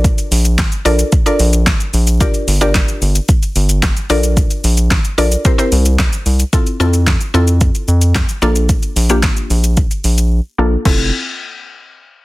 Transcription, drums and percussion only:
0.04 kick loud
0.04 closed hi-hat medium
0.04 shaker medium
0.18 closed hi-hat medium
0.18 shaker medium
0.32 open hi-hat medium
0.32 shaker medium
0.45 closed hi-hat medium
0.45 shaker medium
0.58 kick loud
0.58 snare medium
0.58 clap loud
0.58 closed hi-hat medium
0.58 shaker medium
0.72 closed hi-hat medium
0.72 shaker medium
0.86 open hi-hat medium
0.86 shaker medium
0.99 closed hi-hat medium
0.99 shaker medium
1.12 kick loud
1.12 closed hi-hat medium
1.12 shaker medium
1.26 closed hi-hat medium
1.26 shaker medium
1.39 open hi-hat medium
1.39 shaker medium
1.53 closed hi-hat medium
1.53 shaker medium
1.67 kick loud
1.67 snare loud
1.67 clap loud
1.67 closed hi-hat medium
1.67 shaker medium
1.80 closed hi-hat medium
1.80 shaker medium
1.94 open hi-hat medium
1.94 shaker medium
2.07 closed hi-hat medium
2.07 shaker medium
2.21 kick loud
2.21 closed hi-hat medium
2.21 shaker medium
2.34 closed hi-hat medium
2.34 shaker medium
2.48 open hi-hat medium
2.48 shaker medium
2.61 shaker medium
2.75 kick loud
2.75 snare medium
2.75 clap loud
2.75 closed hi-hat medium
2.75 shaker medium
2.88 closed hi-hat medium
2.88 shaker medium
3.02 open hi-hat medium
3.02 shaker soft
3.15 closed hi-hat medium
3.15 shaker medium
3.29 kick loud
3.29 closed hi-hat medium
3.29 shaker medium
3.43 closed hi-hat medium
3.43 shaker medium
3.56 open hi-hat medium
3.56 shaker medium
3.69 closed hi-hat medium
3.69 shaker medium
3.83 kick loud
3.83 snare medium
3.83 clap loud
3.83 closed hi-hat medium
3.83 shaker medium
3.97 closed hi-hat medium
3.97 shaker medium
4.10 open hi-hat medium
4.10 shaker medium
4.23 closed hi-hat medium
4.23 shaker medium
4.37 kick loud
4.37 closed hi-hat medium
4.37 shaker medium
4.50 closed hi-hat medium
4.50 shaker medium
4.64 open hi-hat medium
4.64 shaker medium
4.77 closed hi-hat medium
4.77 shaker medium
4.91 kick loud
4.91 snare medium
4.91 clap loud
4.91 closed hi-hat medium
4.91 shaker medium
5.05 closed hi-hat medium
5.05 shaker medium
5.18 open hi-hat medium
5.18 shaker soft
5.32 closed hi-hat medium
5.32 shaker medium
5.45 kick loud
5.45 closed hi-hat medium
5.45 shaker medium
5.59 closed hi-hat medium
5.59 shaker medium
5.72 open hi-hat medium
5.72 shaker medium
5.85 closed hi-hat medium
5.85 shaker medium
5.99 kick loud
5.99 snare medium
5.99 clap loud
5.99 closed hi-hat medium
5.99 shaker medium
6.13 closed hi-hat medium
6.13 shaker medium
6.26 open hi-hat medium
6.26 shaker medium
6.39 closed hi-hat medium
6.39 shaker medium
6.53 kick loud
6.53 closed hi-hat medium
6.53 shaker medium
6.67 closed hi-hat soft
6.67 shaker medium
6.80 shaker medium
6.93 closed hi-hat soft
6.93 shaker medium
7.07 kick loud
7.07 snare medium
7.07 clap loud
7.07 closed hi-hat medium
7.07 shaker medium
7.21 closed hi-hat medium
7.21 shaker medium
7.34 shaker soft
7.47 closed hi-hat medium
7.47 shaker medium
7.61 kick loud
7.61 closed hi-hat medium
7.61 shaker medium
7.75 closed hi-hat medium
7.75 shaker medium
7.88 shaker medium
8.01 closed hi-hat medium
8.01 shaker medium
8.15 kick loud
8.15 snare medium
8.15 clap loud
8.15 closed hi-hat medium
8.15 shaker medium
8.29 closed hi-hat medium
8.29 shaker medium
8.42 shaker medium
8.56 closed hi-hat medium
8.56 shaker medium
8.69 kick loud
8.69 closed hi-hat medium
8.69 shaker medium
8.83 closed hi-hat medium
8.83 shaker soft
8.96 open hi-hat medium
8.96 shaker medium
9.09 closed hi-hat soft
9.09 shaker medium
9.23 kick loud
9.23 snare medium
9.23 clap loud
9.23 closed hi-hat medium
9.23 shaker medium
9.37 closed hi-hat medium
9.37 shaker medium
9.50 open hi-hat medium
9.50 shaker medium
9.64 closed hi-hat medium
9.64 shaker medium
9.77 kick loud
9.77 closed hi-hat medium
9.77 shaker medium
9.91 closed hi-hat medium
9.91 shaker medium
10.04 open hi-hat medium
10.04 shaker medium
10.18 closed hi-hat medium
10.18 shaker medium
10.85 kick loud
10.85 crash medium

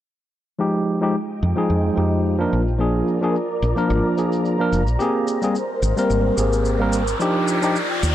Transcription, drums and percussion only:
0.87 shaker medium
1.02 shaker soft
1.57 shaker soft
1.70 shaker soft
1.97 shaker medium
2.12 shaker soft
2.25 shaker soft
2.52 shaker medium
2.67 shaker soft
2.80 shaker soft
3.08 shaker medium
3.23 shaker soft
3.35 shaker soft
3.63 shaker medium
3.77 shaker soft
3.90 shaker soft
4.18 shaker medium
4.32 shaker soft
4.45 shaker soft
4.73 shaker medium
4.87 shaker soft
5.00 shaker soft
5.27 shaker medium
5.42 shaker soft
5.55 shaker soft
5.83 shaker medium
5.98 shaker soft
6.10 shaker soft
6.38 shaker medium
6.53 shaker soft
6.65 shaker soft
6.93 shaker medium
7.07 shaker soft
7.20 shaker soft
7.48 shaker medium
7.63 shaker soft
7.76 shaker soft
8.03 shaker medium

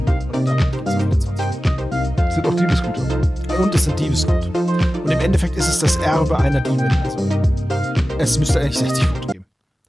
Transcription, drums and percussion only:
0.07 kick loud
0.07 closed hi-hat medium
0.07 shaker medium
0.20 closed hi-hat soft
0.20 shaker soft
0.34 open hi-hat medium
0.34 shaker soft
0.47 closed hi-hat medium
0.47 shaker medium
0.60 kick loud
0.60 snare loud
0.60 clap loud
0.60 closed hi-hat medium
0.60 shaker medium
0.73 closed hi-hat medium
0.73 shaker medium
0.86 open hi-hat medium
0.86 shaker medium
0.99 closed hi-hat medium
0.99 shaker medium
1.12 kick loud
1.12 closed hi-hat medium
1.12 shaker medium
1.26 closed hi-hat medium
1.26 shaker medium
1.39 open hi-hat medium
1.39 shaker medium
1.52 closed hi-hat medium
1.52 shaker medium
1.65 kick loud
1.65 snare loud
1.65 clap loud
1.65 closed hi-hat medium
1.65 shaker medium
1.79 closed hi-hat medium
1.79 shaker medium
1.92 open hi-hat medium
1.92 shaker soft
2.05 closed hi-hat medium
2.05 shaker medium
2.18 kick loud
2.18 closed hi-hat medium
2.18 shaker medium
2.31 closed hi-hat medium
2.31 shaker soft
2.44 open hi-hat medium
2.44 shaker soft
2.57 closed hi-hat medium
2.57 shaker medium
2.70 kick loud
2.70 snare loud
2.70 clap loud
2.70 closed hi-hat medium
2.70 shaker medium
2.83 closed hi-hat medium
2.83 shaker medium
2.97 open hi-hat medium
2.97 shaker medium
3.10 closed hi-hat medium
3.10 shaker medium
3.23 kick loud
3.23 closed hi-hat medium
3.23 shaker medium
3.36 closed hi-hat medium
3.36 shaker medium
3.49 open hi-hat medium
3.49 shaker medium
3.63 closed hi-hat medium
3.63 shaker medium
3.76 kick loud
3.76 snare loud
3.76 clap loud
3.76 closed hi-hat medium
3.76 shaker medium
3.89 closed hi-hat medium
3.89 shaker medium
4.02 open hi-hat medium
4.02 shaker medium
4.15 closed hi-hat medium
4.15 shaker medium
4.28 kick loud
4.28 closed hi-hat medium
4.28 shaker medium
4.41 closed hi-hat soft
4.41 shaker soft
4.55 open hi-hat medium
4.55 shaker soft
4.68 closed hi-hat medium
4.68 shaker medium
4.81 kick loud
4.81 snare loud
4.81 clap loud
4.81 closed hi-hat medium
4.81 shaker medium
4.94 closed hi-hat medium
4.94 shaker medium
5.07 open hi-hat medium
5.07 shaker medium
5.20 closed hi-hat medium
5.20 shaker medium
5.33 kick loud
5.33 closed hi-hat medium
5.33 shaker medium
5.47 closed hi-hat medium
5.47 shaker medium
5.60 open hi-hat medium
5.60 shaker medium
5.73 closed hi-hat medium
5.73 shaker medium
5.86 kick loud
5.86 snare loud
5.86 clap loud
5.86 closed hi-hat medium
5.86 shaker medium
6.00 closed hi-hat medium
6.00 shaker medium
6.13 open hi-hat medium
6.13 shaker soft
6.26 closed hi-hat medium
6.26 shaker medium
6.39 kick loud
6.39 closed hi-hat medium
6.39 shaker medium
6.52 closed hi-hat soft
6.52 shaker soft
6.65 open hi-hat medium
6.65 shaker soft
6.78 closed hi-hat medium
6.78 shaker medium
6.91 kick loud
6.91 snare loud
6.91 clap loud
6.91 closed hi-hat medium
6.91 shaker medium
7.05 closed hi-hat medium
7.05 shaker medium
7.18 open hi-hat medium
7.18 shaker medium
7.31 closed hi-hat medium
7.31 shaker medium
7.44 kick loud
7.44 closed hi-hat medium
7.44 shaker medium
7.57 closed hi-hat medium
7.57 shaker medium
7.70 open hi-hat medium
7.70 shaker medium
7.84 closed hi-hat medium
7.84 shaker medium
7.97 kick loud
7.97 snare loud
7.97 clap loud
7.97 closed hi-hat medium
7.97 shaker medium
8.10 closed hi-hat medium
8.10 shaker medium
8.23 open hi-hat medium
8.23 shaker medium
8.36 closed hi-hat medium
8.36 shaker medium
8.49 kick loud
8.49 closed hi-hat medium
8.49 shaker medium
8.63 closed hi-hat soft
8.63 shaker soft
8.76 open hi-hat medium
8.76 shaker soft
8.89 closed hi-hat medium
8.89 shaker medium
9.02 kick loud
9.02 snare loud
9.02 clap loud
9.02 closed hi-hat medium
9.02 shaker medium
9.15 closed hi-hat medium
9.15 shaker medium
9.28 open hi-hat medium
9.28 shaker medium

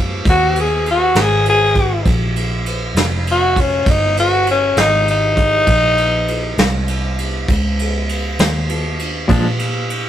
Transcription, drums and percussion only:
0.25 kick medium
0.25 snare soft
0.25 ride medium
0.56 ride medium
0.86 ride soft
1.15 snare loud
1.15 ride medium
1.45 ride medium
1.75 kick medium
1.75 ride medium
2.06 kick loud
2.06 ride medium
2.36 ride medium
2.66 ride medium
2.96 snare medium
2.96 ride medium
3.27 ride medium
3.56 kick medium
3.56 ride medium
3.86 kick loud
3.86 snare soft
3.86 ride medium
4.17 ride medium
4.47 ride medium
4.77 snare loud
4.77 ride medium
5.08 ride medium
5.37 kick medium
5.37 snare soft
5.37 ride medium
5.67 kick medium
5.67 ride medium
5.98 ride medium
6.28 ride medium
6.58 snare loud
6.58 ride medium
6.88 ride medium
7.18 ride medium
7.48 kick medium
7.48 ride medium
7.79 ride medium
8.09 ride medium
8.39 snare loud
8.39 ride medium
8.69 ride medium
8.99 ride medium
9.29 kick loud
9.29 ride medium
9.59 ride medium
9.90 ride medium

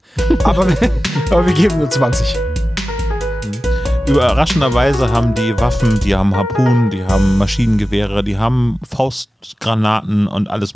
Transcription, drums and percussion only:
0.19 kick loud
0.19 closed hi-hat medium
0.40 kick loud
0.40 closed hi-hat medium
0.62 closed hi-hat medium
0.69 closed hi-hat medium
0.76 closed hi-hat soft
0.83 kick medium
0.83 closed hi-hat medium
1.05 finger snap loud
1.05 snare loud
1.05 closed hi-hat medium
1.26 kick medium
1.26 closed hi-hat medium
1.48 closed hi-hat medium
1.55 closed hi-hat medium
1.63 closed hi-hat soft
1.70 closed hi-hat medium
1.91 closed hi-hat medium
2.13 kick loud
2.13 closed hi-hat medium
2.34 closed hi-hat medium
2.56 kick medium
2.56 closed hi-hat medium
2.77 finger snap loud
2.77 snare loud
2.77 closed hi-hat medium
2.99 kick medium
2.99 closed hi-hat medium
3.21 closed hi-hat medium
3.42 closed hi-hat medium
3.53 closed hi-hat medium
3.64 kick loud
3.64 closed hi-hat medium
3.85 kick loud
3.85 closed hi-hat medium
4.07 closed hi-hat medium
4.14 closed hi-hat medium
4.21 closed hi-hat soft
4.29 kick medium
4.29 closed hi-hat medium
4.50 finger snap medium
4.50 snare loud
4.50 closed hi-hat medium
4.72 kick medium
4.72 closed hi-hat medium
4.93 closed hi-hat medium
5.01 closed hi-hat medium
5.08 closed hi-hat soft
5.15 closed hi-hat medium
5.37 closed hi-hat medium
5.58 kick loud
5.58 closed hi-hat medium
5.80 closed hi-hat medium
5.85 closed hi-hat medium
5.91 closed hi-hat medium
5.96 closed hi-hat medium
6.01 kick medium
6.01 closed hi-hat medium
7.09 kick loud
7.09 crash medium

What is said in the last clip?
Aber wir, aber wir geben nur 20. Überraschenderweise haben die Waffen, die haben Harpunen, die haben Maschinengewehre, die haben Faustgranaten und alles